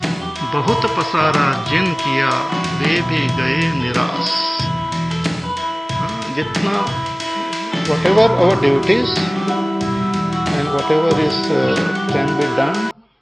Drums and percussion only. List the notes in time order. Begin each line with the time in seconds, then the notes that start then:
0.03 snare, open hi-hat
0.36 ride
0.68 kick, ride
0.88 ride
1.01 ride
1.34 snare, ride
1.53 ride
1.66 kick, ride
1.86 ride
1.99 ride
2.31 ride
2.52 snare
2.64 ride
2.85 snare
2.96 ride
3.17 snare
3.29 kick, ride
3.62 ride
3.94 snare, ride
4.14 snare
4.27 ride
4.59 kick, ride
4.92 ride
5.11 ride
5.24 snare, open hi-hat
5.57 ride
5.89 kick, ride
6.09 ride
6.22 ride
6.55 snare, ride
6.74 ride
6.87 kick, ride
7.06 ride
7.20 ride
7.53 ride
7.73 snare
7.85 ride
8.06 snare
8.18 ride
8.39 snare
8.50 kick, ride
8.83 ride
9.16 snare, ride
9.36 snare
9.48 ride
9.81 kick, ride
10.14 ride
10.33 ride
10.46 snare, open hi-hat
10.79 ride
11.11 kick, ride
11.30 ride
11.44 ride
11.76 snare, ride
11.95 ride
12.09 kick, ride
12.28 ride
12.41 ride
12.74 ride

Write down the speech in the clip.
बहुत पसारा जिन किया वे भी गए निराश जितना whatever our duties and whatever is can be done